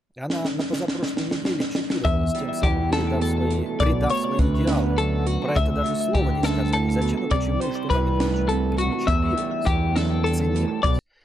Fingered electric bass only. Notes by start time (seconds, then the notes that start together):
2.05 E2
2.63 E2
3.81 B1
4.39 D2
5.56 D2
6.14 D2
7.31 C2
7.91 C2
9.08 E2
9.67 E2
10.85 B1